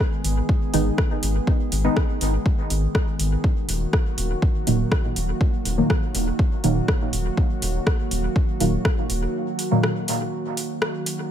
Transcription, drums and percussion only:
0.24 open hi-hat
0.49 kick
0.74 open hi-hat
0.98 kick, cross-stick
1.23 open hi-hat
1.47 kick
1.72 open hi-hat
1.97 kick, cross-stick
2.21 open hi-hat
2.46 kick
2.70 open hi-hat
2.95 kick, cross-stick
3.20 open hi-hat
3.44 kick
3.69 open hi-hat
3.93 kick, cross-stick
4.18 open hi-hat
4.42 kick
4.67 open hi-hat
4.92 kick, cross-stick
5.16 open hi-hat
5.41 kick
5.65 open hi-hat
5.90 kick, cross-stick
6.15 open hi-hat
6.39 kick
6.64 open hi-hat
6.88 kick, cross-stick
7.13 open hi-hat
7.37 kick
7.62 open hi-hat
7.87 kick, cross-stick
8.11 open hi-hat
8.36 kick
8.60 open hi-hat
8.85 kick, cross-stick
9.10 open hi-hat
9.59 open hi-hat
9.83 cross-stick
10.08 open hi-hat
10.57 open hi-hat
10.82 cross-stick
11.06 open hi-hat

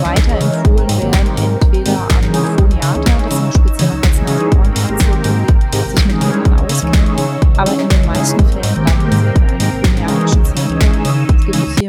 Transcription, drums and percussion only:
0.05 snare, closed hi-hat
0.16 kick, snare, closed hi-hat
0.29 closed hi-hat
0.41 open hi-hat
0.54 closed hi-hat
0.65 kick, closed hi-hat
0.78 closed hi-hat
0.89 open hi-hat
1.02 closed hi-hat
1.13 kick, snare, closed hi-hat
1.26 closed hi-hat
1.37 open hi-hat
1.61 kick, closed hi-hat
1.74 closed hi-hat
1.86 open hi-hat
2.10 kick, snare, closed hi-hat
2.23 snare, closed hi-hat
2.34 open hi-hat
2.47 closed hi-hat
2.58 kick, closed hi-hat
2.71 closed hi-hat
2.82 open hi-hat
2.95 closed hi-hat
3.06 kick, snare, closed hi-hat
3.19 closed hi-hat
3.31 open hi-hat
3.55 kick, closed hi-hat
3.68 closed hi-hat
3.79 open hi-hat
4.03 kick, snare, closed hi-hat
4.16 closed hi-hat
4.27 open hi-hat
4.40 closed hi-hat
4.52 kick, closed hi-hat
4.65 closed hi-hat
4.76 open hi-hat
4.89 closed hi-hat
5.00 kick, snare, closed hi-hat
5.13 closed hi-hat
5.24 open hi-hat
5.48 kick, closed hi-hat
5.61 closed hi-hat
5.73 open hi-hat
5.97 kick, snare, closed hi-hat
6.10 snare, closed hi-hat
6.21 open hi-hat
6.34 closed hi-hat
6.45 kick, closed hi-hat
6.58 closed hi-hat
6.69 open hi-hat
6.82 closed hi-hat
6.93 kick, snare, closed hi-hat
7.06 closed hi-hat
7.18 open hi-hat
7.42 kick, closed hi-hat
7.55 closed hi-hat
7.66 open hi-hat
7.79 snare
7.90 kick, snare, closed hi-hat
8.03 closed hi-hat
8.15 open hi-hat
8.28 closed hi-hat
8.39 kick, closed hi-hat
8.52 closed hi-hat
8.63 open hi-hat
8.76 closed hi-hat
8.87 kick, snare, closed hi-hat
9.00 closed hi-hat
9.12 open hi-hat
9.36 kick, closed hi-hat
9.49 closed hi-hat
9.60 open hi-hat
9.84 kick, snare, closed hi-hat
9.97 snare, closed hi-hat
10.08 open hi-hat
10.21 closed hi-hat
10.32 kick, closed hi-hat
10.45 closed hi-hat
10.57 open hi-hat
10.69 closed hi-hat
10.81 kick, snare, closed hi-hat
10.94 closed hi-hat
11.05 open hi-hat
11.29 kick, closed hi-hat
11.42 closed hi-hat
11.53 open hi-hat
11.77 snare, closed hi-hat

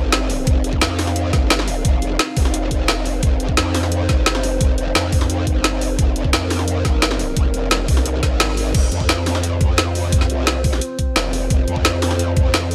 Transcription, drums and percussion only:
0.12 snare, closed hi-hat
0.30 open hi-hat
0.47 kick, closed hi-hat
0.64 closed hi-hat
0.73 kick
0.81 snare, closed hi-hat
0.99 snare, open hi-hat
1.07 snare
1.16 closed hi-hat
1.33 kick, snare, closed hi-hat
1.50 snare, closed hi-hat
1.59 snare
1.68 open hi-hat
1.85 kick, closed hi-hat
2.02 closed hi-hat
2.19 snare, closed hi-hat
2.37 kick, open hi-hat
2.45 snare
2.54 closed hi-hat
2.71 kick, closed hi-hat
2.88 snare, closed hi-hat
3.06 open hi-hat
3.23 kick, closed hi-hat
3.40 closed hi-hat
3.49 kick
3.57 snare, closed hi-hat
3.74 snare, open hi-hat
3.83 snare
3.92 closed hi-hat
4.09 kick, snare, closed hi-hat
4.26 snare, closed hi-hat
4.35 snare
4.43 open hi-hat
4.61 kick, closed hi-hat
4.78 closed hi-hat
4.95 snare, closed hi-hat
5.12 kick, open hi-hat
5.21 snare
5.30 closed hi-hat
5.47 kick, closed hi-hat
5.64 snare, closed hi-hat
5.81 open hi-hat
5.99 kick, closed hi-hat
6.16 closed hi-hat
6.24 kick
6.33 snare, closed hi-hat
6.50 snare, open hi-hat
6.59 snare
6.68 closed hi-hat
6.85 kick, snare, closed hi-hat
7.02 snare, closed hi-hat
7.11 snare
7.19 open hi-hat
7.37 kick, closed hi-hat
7.54 closed hi-hat
7.71 snare, closed hi-hat
7.88 kick, open hi-hat
7.97 snare
8.06 closed hi-hat
8.23 kick, snare, closed hi-hat
8.40 snare, closed hi-hat
8.57 open hi-hat
8.74 kick, closed hi-hat, crash
8.92 closed hi-hat
9.00 kick
9.09 snare, closed hi-hat
9.26 snare, open hi-hat
9.35 snare
9.43 closed hi-hat
9.61 kick, closed hi-hat
9.78 snare, closed hi-hat
9.95 open hi-hat
10.12 kick, closed hi-hat
10.21 snare
10.30 closed hi-hat
10.47 snare, closed hi-hat
10.64 kick, open hi-hat
10.73 snare
10.81 closed hi-hat
10.99 kick, closed hi-hat
11.16 snare, closed hi-hat
11.33 open hi-hat
11.50 kick, closed hi-hat
11.68 closed hi-hat
11.76 kick
11.85 snare, closed hi-hat
12.02 snare, open hi-hat
12.11 snare
12.19 closed hi-hat
12.37 kick, closed hi-hat
12.54 snare, closed hi-hat
12.71 open hi-hat

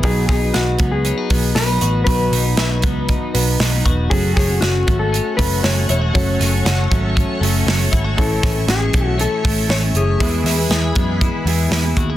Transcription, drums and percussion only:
0.03 kick, hi-hat pedal, open hi-hat
0.29 kick, snare, hi-hat pedal, open hi-hat
0.54 snare, hi-hat pedal, open hi-hat
0.79 kick, hi-hat pedal, open hi-hat
1.05 hi-hat pedal, open hi-hat
1.30 kick, hi-hat pedal, open hi-hat
1.56 snare, hi-hat pedal, open hi-hat
1.81 hi-hat pedal, open hi-hat
2.07 kick, hi-hat pedal, open hi-hat
2.33 hi-hat pedal, open hi-hat
2.57 snare, hi-hat pedal, open hi-hat
2.82 kick, hi-hat pedal, open hi-hat
3.09 kick, hi-hat pedal, open hi-hat
3.35 hi-hat pedal, open hi-hat
3.60 snare, hi-hat pedal, open hi-hat
3.86 kick, hi-hat pedal, open hi-hat
4.11 kick, hi-hat pedal, open hi-hat
4.37 kick, snare, hi-hat pedal, open hi-hat
4.62 snare, hi-hat pedal, open hi-hat
4.88 kick, hi-hat pedal, open hi-hat
5.14 hi-hat pedal, open hi-hat
5.39 kick, hi-hat pedal, open hi-hat
5.64 snare, hi-hat pedal, open hi-hat
5.89 hi-hat pedal, open hi-hat
6.15 kick, hi-hat pedal, open hi-hat
6.41 snare, hi-hat pedal, open hi-hat
6.66 snare, hi-hat pedal, open hi-hat
6.92 kick, hi-hat pedal, open hi-hat
7.17 kick, hi-hat pedal, open hi-hat
7.43 hi-hat pedal, open hi-hat
7.68 snare, hi-hat pedal, open hi-hat
7.93 kick, hi-hat pedal, open hi-hat
8.18 kick, hi-hat pedal, open hi-hat
8.43 kick, snare, hi-hat pedal, open hi-hat
8.68 snare, hi-hat pedal, open hi-hat
8.93 kick, hi-hat pedal, open hi-hat
9.19 hi-hat pedal, open hi-hat
9.45 kick, hi-hat pedal, open hi-hat
9.70 snare, hi-hat pedal, open hi-hat
9.95 hi-hat pedal, open hi-hat
10.20 kick, hi-hat pedal, open hi-hat
10.46 snare, hi-hat pedal, open hi-hat
10.71 snare, hi-hat pedal, open hi-hat
10.95 kick, hi-hat pedal, open hi-hat
11.21 kick, hi-hat pedal, open hi-hat
11.47 hi-hat pedal, open hi-hat
11.71 snare, hi-hat pedal, open hi-hat
11.97 kick, hi-hat pedal, open hi-hat

